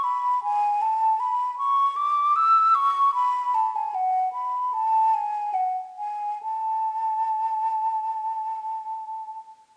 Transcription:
\new Staff \with { instrumentName = "Flute" } { \time 4/4 \key a \major \tempo 4 = 74 b''8 gis''8 a''8 b''8 cis'''8 d'''8 e'''8 cis'''8 | b''8 a''16 gis''16 fis''8 b''8 a''8 gis''8 fis''8 gis''8 | a''2.~ a''8 r8 | }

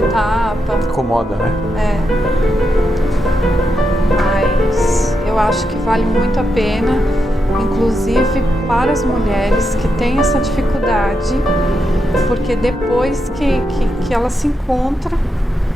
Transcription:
<<
  \new Staff \with { instrumentName = "Upright piano" } { \time 3/4 \key a \minor \tempo 4 = 89 c''4 b'4 c''4 | b'16 c''16 a'16 b'16 a'8. c''16 b'16 c''16 d''8 | c''16 d''16 c''16 a'16 bes'4 c''4 | b'4 a'4 <g'' b'' d'''>4 |
c''4 b'4 c''4 | d''4 c''4 d''4 | c''4 a'4 g'4 | }
  \new Staff \with { instrumentName = "Upright piano" } { \time 3/4 \key a \minor \tuplet 3/2 { a,8 a8 c'8 e'8 c'8 e'8 e8 a8 e8 } | \tuplet 3/2 { d,8 a,8 c'8 f'8 d'8 c'8 f8 a,8 f8 } | \tuplet 3/2 { d,8 d8 c'8 f'8 d'8 c'8 f8 d8 f8 } | \tuplet 3/2 { g,8 d8 b8 g'8 d'8 b8 g8 d8 g8 } |
\tuplet 3/2 { a,8 e8 c'8 a'8 e'8 c'8 a8 e8 a8 } | \tuplet 3/2 { d,8 a,8 a8 f'8 a'8 c'8 f8 a,8 f8 } | \tuplet 3/2 { d,8 d8 bes8 f'8 c'8 bes8 f8 d8 f8 } | }
>>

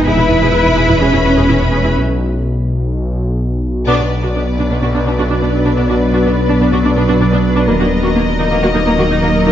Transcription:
<<
  \new Staff \with { instrumentName = "Violin section" } { \time 4/4 \key b \minor \tempo 4 = 126 <e'' b''>1 | r1 | <b' d''>1~ | <b' d''>1 |
<ais' dis''>1 | }
  \new Staff \with { instrumentName = "Viola section" } { \time 4/4 \key b \minor << { b'1 | r1 | b16 fis'16 r16 fis'16 b16 r16 d'16 b16 fis'16 d'16 b16 fis'16 d'16 b16 r16 d'16 | b16 fis'16 r16 fis'16 b16 r16 d'16 b16 fis'16 d'16 b16 fis'16 d'16 b16 r16 d'16 |
ais16 fis'16 r16 fis'16 ais16 r16 dis'16 ais16 fis'16 dis'16 ais16 fis'16 dis'16 ais16 r16 dis'16 | } \\ { gis'16 e'16 b16 gis'16 e'16 b16 gis'16 e'16 gis'16 e'16 b16 gis'16 e'16 b16 gis'16 e'16 | r1 | d'16 d'16 r16 d'16 d'16 r16 d'16 d'16 d'16 d'16 d'16 d'16 d'16 d'16 r16 d'16 | d'16 d'16 r16 d'16 d'16 r16 d'16 d'16 d'16 d'16 d'16 d'16 d'16 d'16 r16 d'16 |
ais16 ais16 r16 ais16 ais16 r16 ais16 ais16 ais16 ais16 ais16 ais16 ais16 ais16 r16 ais16 | } >> }
  \new Staff \with { instrumentName = "Ambient pad" } { \time 4/4 \key b \minor <gis b e' b'>1 | r1 | <fis b d' b'>1~ | <fis b d' b'>1 |
<fis ais dis' dis''>1 | }
  \new Staff \with { instrumentName = "Cello section" } { \clef bass \time 4/4 \key b \minor e'2 cis'2 | r1 | b,16 b,16 r16 b,16 b,16 r16 b,16 b,16 b,16 b,16 b,16 b,16 b,16 b,16 r16 b,16 | b,16 b,16 r16 b,16 b,16 r16 b,16 b,16 b,16 b,16 b,16 b,16 b,16 b,16 r16 b,16 |
dis16 dis16 r16 dis16 dis16 r16 dis16 dis16 dis16 dis16 dis16 dis16 dis16 dis16 r16 dis16 | }
  \new Staff \with { instrumentName = "Detuned saw bass" } { \clef bass \time 4/4 \key b \minor e,,1 | b,,1 | b,,1~ | b,,1 |
dis,,1 | }
  \new Staff \with { instrumentName = "Double bass section" } { \clef bass \time 4/4 \key b \minor e,,16 e,,16 e,,16 e,,16 e,,16 e,,16 e,,16 e,,16 e,,16 e,,16 e,,16 e,,16 e,,16 e,,16 e,,16 e,,16 | r1 | r1 | r1 |
r1 | }
>>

